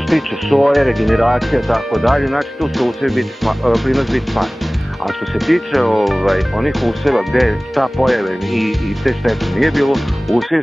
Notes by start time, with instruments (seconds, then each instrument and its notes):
Already playing: tonewheel organ C4 D#4 G4 A#4, ambient pad A#4, electric slide guitar C5
0.07 snare, ride
0.41 fingered electric bass G#2, electric slide guitar A#4, ride
0.75 fingered electric bass G#1, electric slide guitar D5, ride
0.95 snare
1.08 electric slide guitar D#5, kick, ride
1.41 fingered electric bass G#1, tonewheel organ C4 D#4 G4 D#5, electric slide guitar C5, snare, ride
1.62 fingered electric bass G#1, snare
1.74 electric slide guitar D5, ride
1.94 fingered electric bass D#2, ride
2.07 fingered electric bass G#1, tonewheel organ C4 D#4 G4, electric slide guitar C5, kick, ride
2.12 tonewheel organ A#4
2.27 ride
2.41 ride
2.61 fingered electric bass D#2, ride
2.74 snare, ride
2.94 ride
3.08 fingered electric bass G#2, open hi-hat
3.27 ride
3.41 fingered electric bass G#1, snare, ride
3.74 snare, ride
3.94 snare, ride
4.07 fingered electric bass G#1, snare, ride
4.27 fingered electric bass G#1, tonewheel organ C4 D#4 G4 A#4, snare, ride
4.42 snare, ride
4.61 fingered electric bass D#2, snare, ride
4.72 fingered electric bass G1, tonewheel organ A#3 D4, ambient pad A#4, kick, ride
4.76 tonewheel organ G4 A#4
4.94 ride
5.08 electric slide guitar A#4, ride
5.26 fingered electric bass F1, ride
5.40 snare, ride
5.74 fingered electric bass G2, ride
6.07 fingered electric bass G1, ride
6.11 electric slide guitar D5
6.28 snare
6.41 kick, ride
6.45 electric slide guitar C5
6.74 fingered electric bass G1, tonewheel organ A#3 D4 G4 D5, snare, ride
6.95 fingered electric bass G1, snare
7.07 ride
7.12 electric slide guitar A#4
7.26 fingered electric bass D2, ride
7.40 fingered electric bass G1, tonewheel organ A#3 D4, kick, ride
7.44 tonewheel organ G4 A#4
7.60 ride
7.74 ride
7.93 fingered electric bass F1, ride
8.07 snare, ride
8.27 ride
8.41 fingered electric bass G2, open hi-hat
8.60 ride
8.74 fingered electric bass G1, kick, ride
8.95 snare
9.06 tonewheel organ A#3 D4 G4, ride
9.11 tonewheel organ A#4
9.27 snare
9.40 fingered electric bass G1, snare, ride
9.61 fingered electric bass G1, snare
9.74 snare, ride
9.94 fingered electric bass D2, snare, ride
10.06 fingered electric bass G#1, tonewheel organ C4 D#4, kick, ride
10.10 tonewheel organ G4 A#4
10.28 ride
10.41 electric slide guitar C5, ride